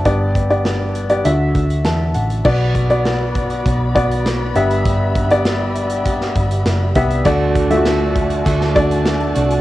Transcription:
<<
  \new Staff \with { instrumentName = "String section" } { \time 4/4 \key g \major \tempo 4 = 100 << { r1 | b''1~ | b''1 | a''1 | } \\ { r1 | <fis' d''>2.~ <fis' d''>8 <g' e''>8~ | <g' e''>1 | <fis' d''>1 | } >> }
  \new Staff \with { instrumentName = "Upright piano" } { \time 4/4 \key g \major << { a''16 r2 r8. a''8 fis''8 | r1 | r1 | r1 | } \\ { <b g' d''>8 r16 <b g' d''>8. r16 <b g' d''>16 <d' f' fis' e''>4.~ <d' f' fis' e''>16 r16 | <b fis' d''>8 r16 <b fis' d''>4. r16 <b fis' d''>4 <b g' e''>8~ | <b g' e''>8 r16 <b g' d''>4.~ <b g' d''>16 r4 <b g' e''>8 | <a fis' d''>8 r16 <a f' fis' e''>4. r16 <a fis' d''>4~ <a fis' d''>16 r16 | } >> }
  \new Staff \with { instrumentName = "Upright piano" } { \clef bass \time 4/4 \key g \major g,4. r8 d4. r8 | b,4. r2 g,8~ | g,4 r2. | d4. r2 r8 | }
  \new Staff \with { instrumentName = "Steel-string acoustic guitar" } { \time 4/4 \key g \major r1 | r1 | r1 | <d a d' fis'>4 <d a d' fis'>4 <d a d' fis'>8 <a d' fis'>4 <a d' fis'>8 | }
  \new Staff \with { instrumentName = "Picked electric bass" } { \clef bass \time 4/4 \key g \major g,,2 d,8 d,8 e,8 a,,8 | b,,2 b,,4. g,,8 | g,,2~ g,,8 g,,8 fis,,8 c,8 | d,2 d,4. c,8 | }
  \new DrumStaff \with { instrumentName = "Drums" } \drummode { \time 4/4 <hh bd>8 <hh bd>16 hh16 <hh sn>8 hh16 hh16 hh8 <hh bd>16 hh16 <hh sn>8 hh16 hh16 | <cymc bd>8 <hh bd>16 hh16 <hh sn>8 <hh bd>16 hh16 <hh bd>8 <hh bd>16 hh16 <hh sn>8 hh16 hh16 | <hh bd>8 <hh bd>16 hh16 <hh sn>8 hh16 hh16 <hh bd>16 sn16 <hh bd>16 hh16 <hh sn>8 <hh bd>16 hh16 | <hh bd>8 <hh bd>16 hh16 <hh sn>8 <hh bd>16 hh16 <hh bd>16 sn16 <hh bd>16 hh16 <hh sn>16 hh16 hh16 hh16 | }
>>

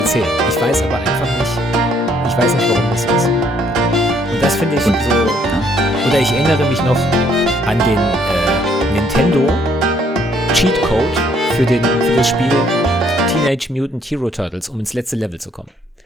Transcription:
<<
  \new Staff \with { instrumentName = "Fiddle" } { \time 4/4 \key ees \lydian \tempo 4 = 178 ees''8 d''8 c''8 b'8 bes'8 r4 f''8 | d''8 bes'4 r2 f''8 | d''8 bes'4 r2 f''8 | d''8 bes'4 r8 \tuplet 3/2 { d''8 g''8 bes''8 } d'''8 c'''8 |
bes''8 a''8 g''8 f''8 g''4. d''8 | c''8 cis''8 d''8 ees''8 f''8 r4 cis''8 | d''4. c''8 bes'4. r8 | r2 r8 a'8 bes'8 b'8 |
bes'8 a'8 f'8 a'8 bes'8 ees'8 g'8 bes'8 | a'8 bes'8 c''8 d''8 d''8 ees''8 d''8 c''8 | }
  \new Staff \with { instrumentName = "Mandolin" } { \time 4/4 \key ees \lydian r4 <bes g' ees'' g''>16 r4. r16 <bes g' ees'' g''>16 r8. | r4 <bes f' d'' bes''>16 r4. r16 <bes f' d'' bes''>16 r8. | r4 <bes f' d'' bes''>16 r4. r16 <bes f' d'' bes''>16 r8. | r4 <bes g' d'' g''>16 r4. r16 <bes g' d'' g''>16 r8. |
r4 <bes g' d'' g''>16 r4. r16 <bes g' d'' g''>16 r8. | r4 <c' f' c'' a''>16 r4. r16 <c' f' c'' a''>16 r8. | r4 <bes g' d'' g''>16 r4. r16 <bes g' d'' g''>16 r8. | r4 <bes g' ees'' g''>16 r4. r16 <bes g' ees'' g''>16 r8. |
r4 <bes g' ees'' g''>16 r4. r16 <bes g' ees'' g''>16 r8. | r4 <bes f' d'' bes''>16 r4. r16 <bes f' d'' bes''>16 r8. | }
  \new Staff \with { instrumentName = "Five-string banjo" } { \time 4/4 \key ees \lydian <g ees'>8 ees'8 g'8 ees'8 ees'8 g'8 g8 ees'8 | d'8 d'8 bes8 d'8 d8 bes8 d'8 bes8 | d'8 d'8 bes8 d'8 d8 bes8 d'8 bes8 | d'4 g'8 d'8 d'8 g'8 g8 d'8 |
d'4 g8 d'8 d8 g8 d'8 g8 | c'8 f'8 g'8 c'8 f'8 g'8 a8 f'8 | d'8 d'8 g8 d'8 d'8 d'8 d'8 g8 | g8 ees'8 g'8 ees'8 g'8 ees'8 g8 g'8 |
g8 ees'8 g'8 ees'8 g'8 ees'8 g8 g'8 | bes8 d'8 d'8 g'8 bes8 d'8 g'8 d'8 | }
  \new Staff \with { instrumentName = "Steel-string acoustic guitar" } { \time 4/4 \key ees \lydian << { r4 <ees bes ees' g'>4 r2 | r4 <f bes d' f'>4 r4 <f bes d' f'>4 | r4 <f bes d' f'>8 <d' f'>8 r4 <f bes d' f'>8 <d' f'>8 | r4 <g bes d' g'>4 r4 <g bes d' g'>8 <d' g'>8 |
r4 <g bes d' g'>4 r2 | r4 <f a c' f'>4 r2 | r4 <g bes d' g'>4 r4 <g bes d' g'>4 | r4 <ees bes ees' g'>4 r4 <ees bes ees' g'>4 |
r4 <ees bes ees' g'>4 r4 <ees bes ees' g'>4 | r4 <f bes d' f'>4 r4 <f bes d' f'>4 | } \\ { ees2 g,4 c4 | bes,2 f,2 | bes,2 f,2 | g,2 d2 |
g,2 a,4 g,4 | f,2 c4 f,4 | g,2 d2 | ees2 bes,2 |
ees2 bes,2 | bes,2 f,2 | } >> }
  \new Staff \with { instrumentName = "Upright bass" } { \clef bass \time 4/4 \key ees \lydian ees,2 d,4 c,4 | bes,,2 f,,2 | bes,,4 c,4 bes,,4 a,,4 | g,,2 d,2 |
g,,2 a,,4 g,,4 | f,,2 bes,,4 a,,4 | g,,2 d,2 | ees,2 bes,,2 |
ees,2 bes,,2 | bes,,2 f,2 | }
>>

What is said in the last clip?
erzählen. Ich weiß aber einfach nicht, ich weiß nicht, warum das so ist. Und das finde ich und, so, ja. oder ich erinnere mich noch an den äh, Nintendo Cheat Code für, den, für das Spiel Teenage Mutant Hero Turtles, um ins letzte Level zu kommen.